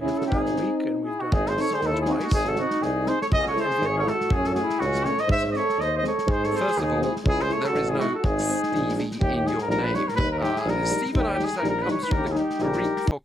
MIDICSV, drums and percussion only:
0, 0, Header, 1, 2, 480
1, 0, Start_track
1, 0, Tempo, 497512
1, 291, Time_signature, 2, 2, 24, 8
1, 6048, Tempo, 485437
1, 12813, End_track
2, 0, Start_track
2, 0, Title_t, "Drums"
2, 69, Note_on_c, 9, 38, 24
2, 166, Note_off_c, 9, 38, 0
2, 204, Note_on_c, 9, 38, 23
2, 300, Note_off_c, 9, 38, 0
2, 306, Note_on_c, 9, 36, 74
2, 403, Note_off_c, 9, 36, 0
2, 441, Note_on_c, 9, 38, 23
2, 538, Note_off_c, 9, 38, 0
2, 545, Note_on_c, 9, 38, 28
2, 641, Note_off_c, 9, 38, 0
2, 1275, Note_on_c, 9, 36, 100
2, 1371, Note_off_c, 9, 36, 0
2, 1410, Note_on_c, 9, 38, 29
2, 1507, Note_off_c, 9, 38, 0
2, 1515, Note_on_c, 9, 38, 28
2, 1612, Note_off_c, 9, 38, 0
2, 1644, Note_on_c, 9, 38, 27
2, 1741, Note_off_c, 9, 38, 0
2, 1750, Note_on_c, 9, 38, 27
2, 1847, Note_off_c, 9, 38, 0
2, 1982, Note_on_c, 9, 38, 32
2, 2079, Note_off_c, 9, 38, 0
2, 2119, Note_on_c, 9, 38, 29
2, 2215, Note_off_c, 9, 38, 0
2, 2232, Note_on_c, 9, 36, 99
2, 2329, Note_off_c, 9, 36, 0
2, 2360, Note_on_c, 9, 38, 27
2, 2456, Note_off_c, 9, 38, 0
2, 2468, Note_on_c, 9, 38, 33
2, 2565, Note_off_c, 9, 38, 0
2, 2609, Note_on_c, 9, 38, 27
2, 2705, Note_off_c, 9, 38, 0
2, 2725, Note_on_c, 9, 38, 25
2, 2822, Note_off_c, 9, 38, 0
2, 2955, Note_on_c, 9, 38, 29
2, 3051, Note_off_c, 9, 38, 0
2, 3103, Note_on_c, 9, 38, 32
2, 3200, Note_off_c, 9, 38, 0
2, 3200, Note_on_c, 9, 36, 97
2, 3297, Note_off_c, 9, 36, 0
2, 3337, Note_on_c, 9, 38, 27
2, 3433, Note_off_c, 9, 38, 0
2, 3442, Note_on_c, 9, 38, 33
2, 3539, Note_off_c, 9, 38, 0
2, 3574, Note_on_c, 9, 38, 22
2, 3671, Note_off_c, 9, 38, 0
2, 3680, Note_on_c, 9, 38, 25
2, 3776, Note_off_c, 9, 38, 0
2, 3928, Note_on_c, 9, 38, 27
2, 4025, Note_off_c, 9, 38, 0
2, 4057, Note_on_c, 9, 38, 31
2, 4152, Note_on_c, 9, 36, 99
2, 4154, Note_off_c, 9, 38, 0
2, 4249, Note_off_c, 9, 36, 0
2, 4285, Note_on_c, 9, 38, 28
2, 4382, Note_off_c, 9, 38, 0
2, 4393, Note_on_c, 9, 38, 28
2, 4489, Note_off_c, 9, 38, 0
2, 4532, Note_on_c, 9, 38, 25
2, 4628, Note_off_c, 9, 38, 0
2, 4643, Note_on_c, 9, 38, 28
2, 4739, Note_off_c, 9, 38, 0
2, 4772, Note_on_c, 9, 38, 29
2, 4869, Note_off_c, 9, 38, 0
2, 4872, Note_on_c, 9, 38, 26
2, 4968, Note_off_c, 9, 38, 0
2, 4994, Note_on_c, 9, 38, 25
2, 5091, Note_off_c, 9, 38, 0
2, 5106, Note_on_c, 9, 36, 84
2, 5202, Note_off_c, 9, 36, 0
2, 5243, Note_on_c, 9, 38, 28
2, 5340, Note_off_c, 9, 38, 0
2, 5356, Note_on_c, 9, 38, 22
2, 5452, Note_off_c, 9, 38, 0
2, 5491, Note_on_c, 9, 38, 21
2, 5588, Note_off_c, 9, 38, 0
2, 5600, Note_on_c, 9, 38, 23
2, 5697, Note_off_c, 9, 38, 0
2, 5832, Note_on_c, 9, 38, 28
2, 5928, Note_off_c, 9, 38, 0
2, 5964, Note_on_c, 9, 38, 26
2, 6060, Note_off_c, 9, 38, 0
2, 6060, Note_on_c, 9, 36, 97
2, 6159, Note_off_c, 9, 36, 0
2, 6213, Note_on_c, 9, 38, 26
2, 6312, Note_off_c, 9, 38, 0
2, 6327, Note_on_c, 9, 38, 32
2, 6426, Note_off_c, 9, 38, 0
2, 6450, Note_on_c, 9, 38, 26
2, 6549, Note_off_c, 9, 38, 0
2, 6558, Note_on_c, 9, 38, 25
2, 6657, Note_off_c, 9, 38, 0
2, 6790, Note_on_c, 9, 38, 29
2, 6889, Note_off_c, 9, 38, 0
2, 6931, Note_on_c, 9, 38, 34
2, 7025, Note_on_c, 9, 36, 95
2, 7030, Note_off_c, 9, 38, 0
2, 7124, Note_off_c, 9, 36, 0
2, 7161, Note_on_c, 9, 38, 29
2, 7259, Note_off_c, 9, 38, 0
2, 7259, Note_on_c, 9, 38, 26
2, 7358, Note_off_c, 9, 38, 0
2, 7406, Note_on_c, 9, 38, 28
2, 7505, Note_off_c, 9, 38, 0
2, 7508, Note_on_c, 9, 38, 30
2, 7607, Note_off_c, 9, 38, 0
2, 7763, Note_on_c, 9, 38, 26
2, 7862, Note_off_c, 9, 38, 0
2, 7995, Note_on_c, 9, 36, 82
2, 8094, Note_off_c, 9, 36, 0
2, 8146, Note_on_c, 9, 38, 22
2, 8245, Note_off_c, 9, 38, 0
2, 8384, Note_on_c, 9, 38, 28
2, 8483, Note_off_c, 9, 38, 0
2, 8501, Note_on_c, 9, 38, 26
2, 8600, Note_off_c, 9, 38, 0
2, 8638, Note_on_c, 9, 38, 29
2, 8733, Note_off_c, 9, 38, 0
2, 8733, Note_on_c, 9, 38, 26
2, 8832, Note_off_c, 9, 38, 0
2, 8859, Note_on_c, 9, 38, 31
2, 8958, Note_off_c, 9, 38, 0
2, 8959, Note_on_c, 9, 36, 81
2, 9058, Note_off_c, 9, 36, 0
2, 9212, Note_on_c, 9, 38, 31
2, 9311, Note_off_c, 9, 38, 0
2, 9326, Note_on_c, 9, 38, 29
2, 9425, Note_off_c, 9, 38, 0
2, 9446, Note_on_c, 9, 38, 27
2, 9545, Note_off_c, 9, 38, 0
2, 9680, Note_on_c, 9, 38, 33
2, 9779, Note_off_c, 9, 38, 0
2, 9823, Note_on_c, 9, 38, 30
2, 9918, Note_on_c, 9, 36, 99
2, 9922, Note_off_c, 9, 38, 0
2, 10017, Note_off_c, 9, 36, 0
2, 10170, Note_on_c, 9, 38, 28
2, 10269, Note_off_c, 9, 38, 0
2, 10293, Note_on_c, 9, 38, 29
2, 10392, Note_off_c, 9, 38, 0
2, 10408, Note_on_c, 9, 38, 25
2, 10507, Note_off_c, 9, 38, 0
2, 10645, Note_on_c, 9, 38, 28
2, 10744, Note_off_c, 9, 38, 0
2, 10779, Note_on_c, 9, 38, 26
2, 10875, Note_on_c, 9, 36, 94
2, 10878, Note_off_c, 9, 38, 0
2, 10974, Note_off_c, 9, 36, 0
2, 11115, Note_on_c, 9, 38, 28
2, 11214, Note_off_c, 9, 38, 0
2, 11247, Note_on_c, 9, 38, 22
2, 11346, Note_off_c, 9, 38, 0
2, 11361, Note_on_c, 9, 38, 25
2, 11460, Note_off_c, 9, 38, 0
2, 11597, Note_on_c, 9, 38, 25
2, 11696, Note_off_c, 9, 38, 0
2, 11738, Note_on_c, 9, 38, 30
2, 11827, Note_on_c, 9, 36, 105
2, 11837, Note_off_c, 9, 38, 0
2, 11926, Note_off_c, 9, 36, 0
2, 11966, Note_on_c, 9, 38, 30
2, 12065, Note_off_c, 9, 38, 0
2, 12066, Note_on_c, 9, 38, 29
2, 12165, Note_off_c, 9, 38, 0
2, 12209, Note_on_c, 9, 38, 26
2, 12296, Note_off_c, 9, 38, 0
2, 12296, Note_on_c, 9, 38, 24
2, 12395, Note_off_c, 9, 38, 0
2, 12433, Note_on_c, 9, 38, 25
2, 12532, Note_off_c, 9, 38, 0
2, 12536, Note_on_c, 9, 38, 23
2, 12635, Note_off_c, 9, 38, 0
2, 12670, Note_on_c, 9, 38, 25
2, 12769, Note_off_c, 9, 38, 0
2, 12778, Note_on_c, 9, 36, 89
2, 12813, Note_off_c, 9, 36, 0
2, 12813, End_track
0, 0, End_of_file